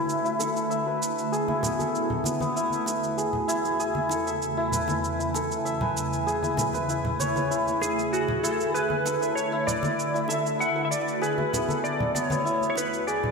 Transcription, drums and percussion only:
0.09 cabasa soft
0.26 cabasa soft
0.40 high bongo soft
0.40 cabasa medium
0.57 cabasa soft
0.71 cabasa soft
1.02 cabasa medium
1.18 cabasa soft
1.33 cabasa soft
1.48 high conga medium
1.63 high bongo soft
1.63 low conga medium
1.63 cabasa medium
1.79 high conga medium
1.79 cabasa soft
1.95 cabasa soft
2.10 low conga medium
2.24 high conga medium
2.24 cabasa medium
2.40 high conga medium
2.40 cabasa soft
2.57 cabasa soft
2.70 high conga soft
2.70 cabasa soft
2.86 high bongo soft
2.86 cabasa medium
3.04 cabasa soft
3.18 cabasa soft
3.33 low conga medium
3.49 cabasa medium
3.65 cabasa soft
3.80 cabasa soft
3.95 high conga medium
4.09 high bongo soft
4.09 cabasa medium
4.27 cabasa soft
4.42 cabasa soft
4.72 low conga medium
4.72 cabasa medium
4.88 high bongo soft
4.88 high conga medium
4.88 cabasa soft
5.04 cabasa soft
5.20 cabasa soft
5.34 high bongo soft
5.34 cabasa medium
5.52 cabasa soft
5.66 cabasa soft
5.81 low conga medium
5.97 cabasa medium
6.13 cabasa soft
6.28 cabasa soft
6.43 high conga medium
6.43 cabasa soft
6.57 high bongo soft
6.57 low conga medium
6.57 cabasa medium
6.73 high conga soft
6.73 cabasa soft
6.89 cabasa soft
7.05 low conga medium
7.19 high bongo soft
7.19 high conga medium
7.19 cabasa medium
7.36 high conga medium
7.36 cabasa soft
7.52 cabasa soft
7.67 high conga soft
7.67 cabasa soft
7.81 high bongo soft
7.81 cabasa medium
7.99 cabasa soft
8.14 cabasa soft
8.28 low conga medium
8.44 cabasa medium
8.60 cabasa soft
8.75 cabasa soft
8.90 high conga soft
9.06 high bongo medium
9.06 cabasa medium
9.22 cabasa soft
9.37 cabasa soft
9.68 low conga medium
9.68 cabasa medium
9.83 high bongo soft
9.83 high conga medium
9.83 cabasa soft
9.99 cabasa soft
10.16 cabasa soft
10.28 high bongo soft
10.28 cabasa medium
10.46 cabasa soft
10.61 cabasa soft
10.92 cabasa medium
11.08 cabasa soft
11.23 cabasa soft
11.38 high conga soft
11.53 high bongo medium
11.53 low conga medium
11.53 cabasa medium
11.69 high conga medium
11.69 cabasa soft
11.85 cabasa soft
12.00 low conga medium
12.15 high conga soft
12.15 cabasa medium
12.30 high conga medium
12.30 cabasa soft
12.47 cabasa soft
12.61 high conga soft
12.61 cabasa soft
12.76 high bongo soft
12.76 cabasa medium
12.94 cabasa soft
13.08 cabasa soft
13.24 low conga medium

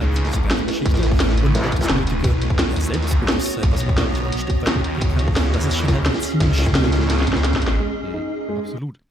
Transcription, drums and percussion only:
0.16 closed hi-hat loud
0.16 ride medium
0.25 snare medium
0.25 closed hi-hat soft
0.33 kick medium
0.33 closed hi-hat medium
0.33 ride medium
0.50 snare loud
0.50 closed hi-hat loud
0.50 ride medium
0.68 snare loud
0.68 closed hi-hat medium
0.68 ride medium
0.76 snare soft
0.86 kick loud
0.86 closed hi-hat medium
0.86 ride medium
0.94 snare loud
0.94 ride medium
1.03 snare loud
1.03 closed hi-hat medium
1.03 ride medium
1.12 kick loud
1.20 snare loud
1.20 closed hi-hat loud
1.20 ride medium
1.28 snare loud
1.28 ride medium
1.37 closed hi-hat medium
1.46 ride medium
1.55 snare loud
1.55 closed hi-hat medium
1.55 ride medium
1.64 snare soft
1.64 closed hi-hat soft
1.72 kick medium
1.72 closed hi-hat medium
1.72 ride medium
1.81 snare loud
1.81 ride medium
1.89 snare soft
1.89 snare loud
1.89 closed hi-hat medium
1.98 kick medium
1.98 ride medium
2.07 closed hi-hat medium
2.07 ride medium
2.24 kick loud
2.24 closed hi-hat medium
2.24 ride medium
2.42 closed hi-hat medium
2.42 ride medium
2.50 kick loud
2.59 snare loud
2.59 closed hi-hat medium
2.59 ride loud
2.68 snare soft
2.76 closed hi-hat medium
2.76 ride medium
2.94 closed hi-hat medium
2.94 ride medium
3.02 snare medium
3.02 closed hi-hat soft
3.11 kick medium
3.11 closed hi-hat medium
3.11 ride medium
3.28 snare loud
3.28 closed hi-hat medium
3.28 ride medium
3.46 closed hi-hat medium
3.46 ride medium
3.63 kick loud
3.63 closed hi-hat medium
3.63 ride medium
3.72 snare soft
3.80 closed hi-hat medium
3.80 ride medium
3.89 kick loud
3.98 snare loud
3.98 closed hi-hat medium
3.98 ride medium
4.07 snare soft
4.15 closed hi-hat medium
4.15 ride medium
4.32 closed hi-hat medium
4.32 ride medium
4.41 closed hi-hat soft
4.50 kick medium
4.50 closed hi-hat medium
4.50 ride medium
4.67 snare loud
4.67 closed hi-hat medium
4.67 ride medium
4.76 kick medium
4.84 closed hi-hat medium
4.84 ride medium
5.01 kick loud
5.01 closed hi-hat medium
5.01 ride loud
5.19 closed hi-hat medium
5.19 ride medium
5.28 kick loud
5.36 snare loud
5.36 closed hi-hat loud
5.36 ride loud
5.45 snare medium
5.54 closed hi-hat medium
5.54 ride medium
5.71 closed hi-hat loud
5.71 ride medium
5.80 snare medium
5.80 closed hi-hat soft
5.88 kick medium
5.88 snare loud
5.88 closed hi-hat medium
5.88 ride medium
6.05 snare loud
6.05 closed hi-hat medium
6.05 ride medium
6.14 snare loud
6.14 ride medium
6.23 closed hi-hat medium
6.31 ride medium
6.40 kick loud
6.40 snare loud
6.40 closed hi-hat loud
6.40 ride medium
6.57 snare loud
6.57 closed hi-hat medium
6.57 ride medium
6.66 kick loud
6.66 snare medium
6.66 ride medium
6.75 snare loud
6.75 closed hi-hat loud
6.75 ride medium
6.84 snare loud
6.84 ride medium
6.92 snare loud
6.92 closed hi-hat medium
6.92 ride medium
7.01 snare loud
7.01 ride medium
7.10 snare medium
7.10 snare loud
7.10 closed hi-hat loud
7.10 ride medium
7.18 snare soft
7.18 closed hi-hat soft
7.21 snare medium
7.27 kick medium
7.27 closed hi-hat medium
7.27 ride medium
7.33 snare medium
7.36 snare loud
7.36 ride medium
7.44 snare medium
7.44 snare soft
7.44 closed hi-hat loud
7.53 kick medium
7.53 snare loud
7.53 closed hi-hat soft
7.53 ride medium
7.62 closed hi-hat medium
7.62 ride medium
7.68 snare loud

